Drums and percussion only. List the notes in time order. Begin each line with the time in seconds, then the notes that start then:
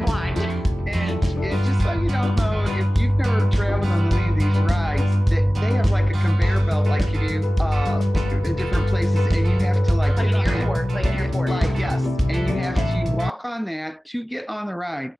0.07 kick, snare, closed hi-hat
0.36 closed hi-hat
0.50 closed hi-hat
0.65 kick, closed hi-hat
0.93 closed hi-hat
1.09 closed hi-hat
1.22 kick, snare, closed hi-hat
1.52 open hi-hat
1.66 closed hi-hat
1.80 kick, closed hi-hat
2.09 closed hi-hat
2.23 closed hi-hat
2.37 kick, snare, closed hi-hat
2.66 closed hi-hat
2.81 closed hi-hat
2.96 kick, closed hi-hat
3.24 closed hi-hat
3.40 closed hi-hat
3.53 kick, snare, closed hi-hat
3.83 open hi-hat
3.97 closed hi-hat
4.11 kick, closed hi-hat
4.40 closed hi-hat
4.54 closed hi-hat
4.69 kick, snare, closed hi-hat
4.98 closed hi-hat
5.12 closed hi-hat
5.27 kick, closed hi-hat
5.55 closed hi-hat
5.71 closed hi-hat
5.84 kick, snare, closed hi-hat
6.14 open hi-hat
6.28 closed hi-hat
6.42 kick, crash
6.56 closed hi-hat
6.71 closed hi-hat
6.85 closed hi-hat
7.00 kick, snare
7.14 closed hi-hat
7.28 closed hi-hat
7.42 closed hi-hat
7.57 kick, closed hi-hat
7.72 closed hi-hat
7.86 closed hi-hat
8.01 snare, closed hi-hat
8.15 kick, snare
8.30 closed hi-hat
8.45 closed hi-hat
8.59 closed hi-hat
8.73 kick, closed hi-hat
8.88 closed hi-hat
9.02 closed hi-hat
9.16 closed hi-hat
9.31 kick, snare
9.45 closed hi-hat
9.59 closed hi-hat
9.74 closed hi-hat
9.88 kick, closed hi-hat
10.03 closed hi-hat
10.17 closed hi-hat
10.32 closed hi-hat
10.46 kick, snare
10.60 closed hi-hat
10.75 closed hi-hat
10.90 closed hi-hat
11.04 kick, closed hi-hat
11.18 closed hi-hat
11.33 closed hi-hat
11.47 closed hi-hat
11.61 kick, snare
11.76 closed hi-hat
11.90 closed hi-hat
12.04 closed hi-hat
12.19 kick, closed hi-hat
12.34 closed hi-hat
12.48 closed hi-hat
12.63 snare, closed hi-hat
12.76 kick, snare
12.91 closed hi-hat
13.06 closed hi-hat
13.20 closed hi-hat